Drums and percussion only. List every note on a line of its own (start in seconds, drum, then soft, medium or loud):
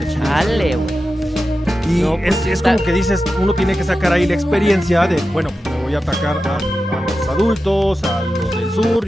0.23 snare soft
0.40 snare medium
0.40 hi-hat pedal medium
0.40 ride medium
0.72 ride soft
0.88 ride medium
1.36 snare medium
1.36 hi-hat pedal soft
1.36 ride medium
1.67 snare medium
1.83 ride soft
2.31 snare medium
2.31 hi-hat pedal soft
2.31 ride medium
2.78 ride medium
3.26 snare medium
3.26 hi-hat pedal medium
3.26 ride medium
3.57 ride soft
3.74 ride medium
4.04 snare medium
4.04 ride medium
4.22 hi-hat pedal medium
4.70 ride medium
5.17 snare medium
5.17 hi-hat pedal medium
5.17 ride medium
5.48 ride soft
5.65 ride medium
6.12 snare medium
6.12 hi-hat pedal medium
6.12 ride medium
6.44 ride soft
6.59 ride medium
7.08 snare medium
7.08 hi-hat pedal medium
7.08 ride medium
7.39 ride soft
7.56 ride medium
8.03 snare medium
8.03 hi-hat pedal soft
8.03 ride medium
8.35 ride soft
8.52 ride medium
8.83 ride medium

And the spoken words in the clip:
Chale, arriba. güey. Y No, pues es, es como que dices, uno tiene que sacar ahí la experiencia de, bueno, pues me voy a atacar al- a los adultos, a los del sur